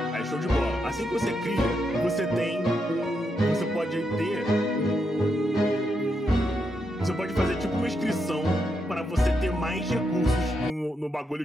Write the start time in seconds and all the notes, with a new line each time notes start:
Already playing: D#3 B3 D#4 F#4 B4 D#5 F#5 F6
0.49 A#2 F3 C#4 F4 A#4 C#5, taiko
1.21 A#2 C#4 F4 A#4
1.58 A#2 C#4 F4 C#5, taiko
1.93 A#2 C#4 F4 C#5 D#5
2.30 A#2 C#4 F4 A#4
2.65 A#2 C#4 F4 C#5
3.02 C#5 A#5
3.38 G#2 G#3 B3 D#4 G#4 B4 D#5
4.10 G#2 G#3 G#4 B4
4.47 G#2 G#3 G#4 B4 D#5
4.83 G#2 G#3 G#4 B4 D#5
5.19 G#2 G#3 G#4 B4
5.55 G#2 G#3 G#4 B4 D#5
6.28 F#2 E3 F#3 A#3 C#4 E4 F#4 A#4 C#5 F#5, taiko
7.00 F#2 A#3 E4 A#4 E5
7.36 F#2 A#3 E4 G#4 C#5 F#5, taiko
7.55 D#4
7.72 F#2 E3 A#3 D#4 C#5 F#5
8.08 F#2 E3 A#3 A#4 E5
8.45 F#2 E3 A#3 C#5 F#5
8.81 C#4
9.16 B2 B3 D#4 B4 D#5 F#5, taiko, reverse cymbal
9.53 A#5
9.89 B2 B3 D#4 B4 D#5
10.25 B2 B3 D#4 D#5 F#5, taiko
10.61 B2 B3 D#4 D#5 F#5